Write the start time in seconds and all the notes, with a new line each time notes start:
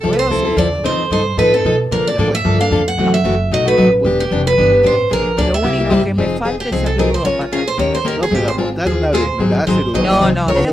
Already playing: A4
0.03 C2 F3 C4 E4 A4
0.13 B4
0.19 C5
0.30 D2 F3 C4 E4 A4
0.45 C4 E4 A4
0.56 E2 F3 C4 E4 A4 D5
0.84 F2 F3 C4 D#4 A4 C5
1.10 G2 F3 C4 D#4 A4 C5
1.37 A2 F3 C4 D#4 A4 B4
1.53 C4 D#4 A4
1.65 B2 F3 C4 D#4 A4
1.91 A#2 D3 F3 A#3 D4 A4 A#4
2.07 D5
2.18 A2 D3 F3 A#3 D4 A4
2.35 E5
2.44 G2 D3 F3 A#3 D4 A4
2.59 A#3 D4 A4 F5
2.71 F2 D3 F3 A#3 D4 A4
2.88 F#5
2.98 F#2 C3 E3 A3 E4 F#4
3.14 E5
3.24 F#1 C3 E3 A3 E4 F#4
3.51 B1 B2 F#3 A3 D#4 F#4 D#5
3.65 A3 D#4 F#4 B4
3.77 A1 B2 F#3 A3 D#4 F#4
4.04 E1 E3 B3 D4 G4
4.20 G4
4.31 F1 E3 B3 D4 G4
4.47 B4
4.57 G1 E3 B3 D4 G4
4.72 B3 D4 G4
4.83 A1 E3 B3 D4 G4 C5
5.10 A#1 D3 F3 A#3 D4 G#4 A#4
5.37 D2 D3 F3 A#3 D4 G#4 D5
5.54 E5
5.63 C2 C3 G3 A#3 E4 G4
5.79 A#3 E4 G4
5.90 G2 C3 G3 A#3 E4 G4
6.17 F1 F3 C4 D#4 G#4
6.44 F3 C4 D#4 G#4
6.60 G4
6.71 C2 F3 C4 D#4 G#4
6.86 A4
6.98 F3 C4 D#4 G#4 A#4
7.14 C5
7.24 A#1 F3 G#3 C#4 F4 A#4 C#5
7.41 F4
7.52 F3 G#3 C#4 F4 G#4 A#4
7.68 C5
7.78 D#2 D#3 A#3 C#4 G4 A#4 C#5
7.95 C5
8.05 D#3 A#3 C#4 G4 A#4
8.23 G#4
8.31 G#1 G#3 C4 F4 G4 G#4
8.48 C5
8.58 G#3 C4 F4 G#4
8.85 D#2 G#3 C4 F4 G#4
9.13 G#3 C4 F4 G#4 C5
9.39 G#1 D#3 F#3 C4 D#4 G#4
9.66 G#1 D#3 F#3 C4 D#4 G#4 C5
9.93 A#1 D#3 F#3 C4 D#4 G#4 D#5
10.20 C2 D#3 F#3 C4 D#4 G#4
10.46 C#2 C#3 F3 A#3 F4 A#4 C#5